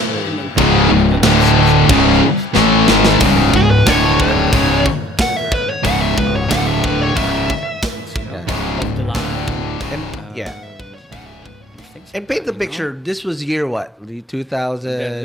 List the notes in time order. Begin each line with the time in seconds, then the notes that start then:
0.58 C#1 C#2 G#2 C#3, kick, crash
0.91 C#1 C#2 G#2
1.23 D1 D2 A2 D3, snare, crash
1.89 C#1 C#2 G#2 C#3, kick, crash
2.55 A1 A2 E3 A3, snare
2.88 G#1 G#2 D#3 G#3, snare
3.05 snare
3.19 C#1 C#2 G#2 C#3, kick, open hi-hat
3.23 C#3
3.54 C#1 C#2 G#2 G#4, kick
3.71 B4
3.87 D1 D2 A2 D3 C#5, kick, snare, open hi-hat
4.20 C#5, kick
4.52 C#1 C#2 G#2 C#3, kick, open hi-hat
4.86 kick
5.19 F#5, kick, snare, open hi-hat
5.36 E5
5.52 B4, kick
5.70 C#5
5.83 C#1 C#2 G#2 C#3 F#5, kick, open hi-hat
6.01 E5
6.17 C#1 C#2 G#2 B4, kick
6.36 C#5
6.49 D1 D2 A2 D3 F#5, kick, snare, open hi-hat
6.67 E5
6.84 B4, kick
7.01 C#5
7.15 C#1 C#2 G#2 C#3 E5, kick, open hi-hat
7.50 kick
7.83 kick, snare, open hi-hat
8.16 kick
8.49 C#1 C#2 G#2 C#3, kick, open hi-hat
8.82 C#1 C#2 G#2, kick
9.15 D1 D2 A2 D3, kick, snare, open hi-hat
9.48 kick
9.80 C#1 C#2 G#2 C#3, kick, open hi-hat
10.14 kick
10.46 F#5, kick, snare, open hi-hat
10.63 E5
10.80 B4, kick
10.94 C#5
11.12 C#1 C#2 G#2 C#3 F#5, kick, open hi-hat
11.26 E5
11.43 C#1 C#2 G#2 B4, kick
11.62 C#5
11.78 D1 D2 A2 D3 F#5, kick, snare, open hi-hat
11.96 E5
12.12 B4, kick
12.29 C#5
12.44 C#1 C#2 G#2 C#3 G#5, kick, open hi-hat
12.78 kick
13.11 A1 A2 E3 A3, kick, snare
13.44 G#1 G#2 D#3 G#3, snare
13.61 snare